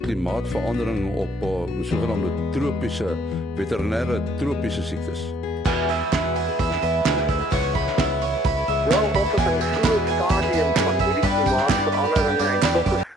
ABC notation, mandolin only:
X:1
M:4/4
L:1/8
Q:1/4=129
K:Emix
V:1 name="Mandolin"
z8 | z8 | z8 | g e B g e B g e |
c b e c b e c b | g e B g e B g e | B =g d B g d B g |]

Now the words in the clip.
klimaatsverandering op uh, sogenaamde tropiese veterinêre tropiese siektes? Wel, ons is in die vroeë stadium van hierdie klimaatsveranderinge en tog is